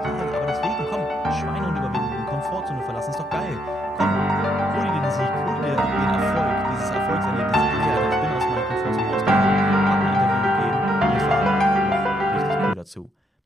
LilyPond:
<<
  \new Staff \with { instrumentName = "Grand piano" } { \time 3/4 \key g \minor \tempo 4 = 102 << { r4 a''8 r8 g''8 r8 | a''8 r4. a''8 r8 | bes''8 r2 r8 | bes''8 r2 r8 |
a''8 r2 r8 | g''8 r2 r8 | \key g \phrygian r4 g''8 r4. | } \\ { fis''16 a'16 d''16 fis''8 a'16 d''16 fis''16 r16 g'16 bes'16 g''16 | r16 g'16 d''16 a''16 g''16 g'16 d''16 a''16 r16 fis'16 d''16 a''16 | r16 g'16 bes''16 d''16 g''16 g'16 bes''16 d''16 g'16 d16 bes''16 d''16 | r16 g'16 bes''16 ees''16 g''16 g'16 bes''16 ees''16 g'16 g,16 bes''16 ees''16 |
r16 fis'16 a''16 c''16 fis''16 fis'16 a''16 c''16 fis'16 a,16 a''16 c''16 | r16 g'16 g''16 bes'16 g''16 g'16 g''16 bes'16 g'16 d16 g''16 bes'16 | f''16 g'16 f''16 b'8 g'16 f''16 b'16 g'16 d16 f''16 b'16 | } >> }
  \new Staff \with { instrumentName = "Grand piano" } { \clef bass \time 3/4 \key g \minor d,2 ees,8 g8 | d,2 d,4 | \tuplet 3/2 { <g,, g,>8 d8 bes8 } r4 \tuplet 3/2 { r4 bes8 } | \tuplet 3/2 { c,8 g,8 bes8 } r4 \tuplet 3/2 { r4 bes8 } |
\tuplet 3/2 { d,8 a,8 a8 } r4 \tuplet 3/2 { r4 a8 } | \tuplet 3/2 { <g,, g,>8 d8 g8 } r4 \tuplet 3/2 { r4 g8 } | \key g \phrygian \tuplet 3/2 { d,8 d8 g8 } r4 \tuplet 3/2 { r4 g8 } | }
>>